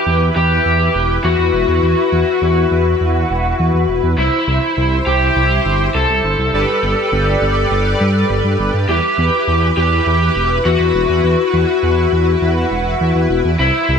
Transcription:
Already playing: E4 G4 B4
0.07 E2
0.36 E2 G4
0.65 E2
0.95 E1
1.24 E2 F#4
1.39 E2
1.53 E1
1.68 E2
1.83 E2
2.12 E2
2.42 E2
2.71 E2
3.01 E2
3.30 E1
3.59 E2
3.74 E2
3.89 E1
4.03 E2
4.18 C2 E4 C5
4.48 C2
4.77 C2
5.06 C2 G4
5.36 C2
5.65 G1
5.95 C2 A4
6.09 C2
6.24 G1
6.39 C2
6.53 G1 G3 G4 B4 D5
6.83 G1
7.12 G1
7.42 G1
7.71 G1
8.01 G2
8.30 G1
8.45 G2
8.59 G1
8.74 G2
8.89 E2 E4 G4
9.18 E2
9.47 E2
9.77 E2 G4
10.06 E2
10.36 E1
10.65 E2 F#4
10.80 E2
10.95 E1
11.09 E2
11.24 E2
11.53 E2
11.83 E2
12.12 E2
12.42 E2
12.71 E1
13.01 E2
13.15 E2
13.30 E1
13.45 E2
13.59 C2 E4 C5
13.89 C2

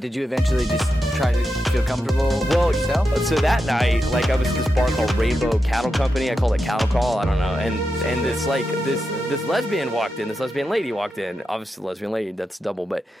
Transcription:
0.37 D#5, kick, closed hi-hat
0.48 D#2, closed hi-hat
0.59 D#1, open hi-hat
0.70 D#2 D#5, closed hi-hat, mid tom
0.80 kick, clap, closed hi-hat
0.91 D#2, closed hi-hat
1.02 D#2 D5, open hi-hat
1.12 D#2, closed hi-hat
1.23 kick, closed hi-hat
1.34 A#1 C5, closed hi-hat
1.45 A#1, open hi-hat
1.55 A#1, open hi-hat
1.66 C5, kick, clap, closed hi-hat
1.77 A#1, closed hi-hat
1.87 A#1, open hi-hat
1.98 A#2, closed hi-hat
2.09 C5, kick, closed hi-hat
2.20 G#1, closed hi-hat
2.30 G#2, open hi-hat
2.41 G#1 C5, closed hi-hat, mid tom
2.52 kick, clap, closed hi-hat, mid tom
2.62 G#1, closed hi-hat
2.73 G#1 C5, open hi-hat
2.84 G#1, closed hi-hat
2.95 kick, closed hi-hat
3.05 A#1 G#4, closed hi-hat
3.16 A#1, open hi-hat, mid tom
3.27 A#1, closed hi-hat
3.37 G#4, kick, clap, closed hi-hat
3.48 A#1, closed hi-hat, mid tom
3.59 A#1, open hi-hat
3.70 A#2, closed hi-hat
3.80 D#3 G3 A#3 F4 A#4 D#5, kick, closed hi-hat
3.91 D#2 D#3, closed hi-hat
4.02 D#1 D#3, open hi-hat
4.12 D#2 D#4 D#5, closed hi-hat, mid tom
4.23 D#3, kick, clap, closed hi-hat
4.34 D#2 D#3, closed hi-hat
4.44 D#2 G3 D#5, open hi-hat
4.55 D#2 D#3, closed hi-hat
4.66 D#3, kick, closed hi-hat
4.77 D#2 D#4 C5, closed hi-hat
4.87 D#2 D#3, open hi-hat
4.98 D#2 D#3, open hi-hat
5.09 G3 C5, kick, clap, closed hi-hat
5.20 D#2 D#3, closed hi-hat
5.30 D#2 D#3, open hi-hat
5.41 D#1 D#4, closed hi-hat
5.52 C3 G#3 D#4, kick, closed hi-hat
5.62 closed hi-hat
5.73 open hi-hat
5.84 closed hi-hat, mid tom
5.95 kick, clap, closed hi-hat, mid tom
6.05 closed hi-hat
6.16 open hi-hat
6.27 closed hi-hat
6.37 kick, closed hi-hat
6.48 closed hi-hat
6.59 open hi-hat, mid tom
6.70 closed hi-hat
6.80 kick, clap, closed hi-hat
6.91 closed hi-hat, mid tom
7.02 open hi-hat
7.12 closed hi-hat
7.23 D#2 D#3 G3 A#3 F4 A#4, kick, floor tom

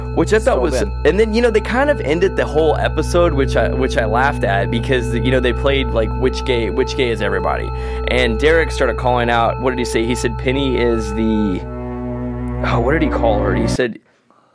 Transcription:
Already playing: B1 B2 A4
11.58 B1 B2 A4
12.93 D4
13.37 F#3

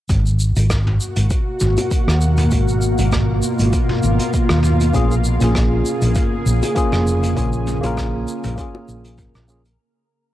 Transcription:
0.09 G#1 B2 A#3 F#4, kick, closed hi-hat, mid tom, shaker
0.26 shaker
0.40 shaker
0.56 G#1, closed hi-hat, shaker
0.70 kick, cross-stick, closed hi-hat, shaker
0.87 mid tom
1.01 shaker
1.16 G#1, closed hi-hat, shaker
1.30 kick, closed hi-hat, shaker
1.60 G#1, mid tom, shaker
1.77 closed hi-hat, high bongo, shaker
1.91 kick, closed hi-hat, shaker
2.08 D#2, cross-stick, shaker
2.21 shaker
2.37 closed hi-hat, mid tom, shaker
2.51 G#1 F4, kick, closed hi-hat, shaker
2.68 shaker
2.82 shaker
2.99 G#1, closed hi-hat, high bongo, shaker
3.12 kick, cross-stick, closed hi-hat, mid tom, shaker
3.43 shaker
3.59 G#1, closed hi-hat, shaker
3.73 kick, closed hi-hat, shaker
3.89 mid tom
4.03 G#1, shaker
4.19 closed hi-hat, shaker
4.33 kick, closed hi-hat, shaker
4.49 D#2, cross-stick, shaker
4.63 mid tom, shaker
4.81 closed hi-hat, shaker
4.93 A#1 C#3 A#3 C#4 F4 G#4, kick, closed hi-hat, shaker
5.11 shaker
5.25 shaker
5.39 A#1 A#3 C#4 F4, closed hi-hat, mid tom, shaker
5.44 G#4
5.55 kick, cross-stick, closed hi-hat, shaker
5.86 shaker
6.02 A#1, closed hi-hat, shaker
6.15 kick, closed hi-hat, mid tom, shaker
6.46 A#1, shaker
6.63 closed hi-hat, high bongo, shaker
6.75 A#3 C#4 F4 G#4, kick, closed hi-hat, shaker
6.92 F1, cross-stick, mid tom, shaker
7.07 shaker
7.23 closed hi-hat, shaker
7.35 A#1 A#3 C#4 F4 G#4 A#4, kick, closed hi-hat, shaker
7.53 shaker
7.67 mid tom, shaker
7.81 A#1 A#3 C#4 F4, closed hi-hat, high bongo, shaker
7.86 A#4
7.97 kick, cross-stick, closed hi-hat, shaker
8.28 shaker
8.44 A#1, closed hi-hat, mid tom, shaker
8.56 A#3 C#4 F4, kick, closed hi-hat, shaker
8.61 G#4
8.75 high bongo
8.89 A#1, shaker
9.04 closed hi-hat, shaker
9.18 kick, closed hi-hat, mid tom, shaker
9.35 A#1, cross-stick, shaker
9.48 A#3 C#4 F4 G#4, shaker
9.65 closed hi-hat, shaker

